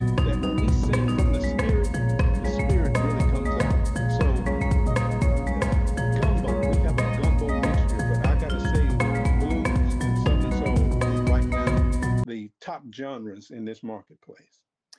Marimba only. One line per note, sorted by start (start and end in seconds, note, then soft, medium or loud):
0.18 0.31 D#4 medium
0.43 0.57 D#4 medium
0.58 0.68 B3 medium
0.93 1.07 B3 medium
1.08 1.14 D#4 medium
1.18 1.33 A#3 medium
1.44 1.58 G#3 medium
1.59 1.68 A#3 medium
1.94 2.08 F3 medium
2.19 2.33 C#4 medium
2.45 2.59 G#3 medium
2.60 2.69 A#3 medium
2.95 3.03 A#3 medium
3.20 3.34 A#3 medium
3.45 3.60 G#3 medium
3.60 3.70 A#3 medium
3.96 4.09 F3 medium
4.21 4.35 C#4 medium
4.46 4.60 G#3 medium
4.61 4.70 A#3 medium
4.97 5.05 A#3 medium
5.22 5.36 A#3 medium
5.47 5.61 G#3 medium
5.62 5.71 A#3 medium
5.97 6.11 F3 medium
6.23 6.36 C#4 medium
6.48 6.62 G#3 medium
6.63 6.72 A#3 medium
6.98 7.06 A#3 medium
7.24 7.38 A#3 medium
7.49 7.63 G#3 medium
7.64 7.73 A#3 medium
7.99 8.13 F3 medium
8.25 8.38 C#4 medium
8.50 8.63 F4 medium
8.65 8.70 F3 medium
9.00 9.08 A#3 loud
9.15 9.24 G#3 medium
9.25 9.39 B3 medium
9.51 9.65 A#3 medium
9.65 9.75 B3 medium
10.01 10.14 F#3 medium
10.26 10.34 D#4 medium
10.51 10.65 A#3 medium
10.66 10.75 B3 medium
11.02 11.10 B3 medium
11.27 11.41 B3 medium
11.52 11.66 A#3 medium
11.67 11.76 B3 medium
12.03 12.16 F#3 medium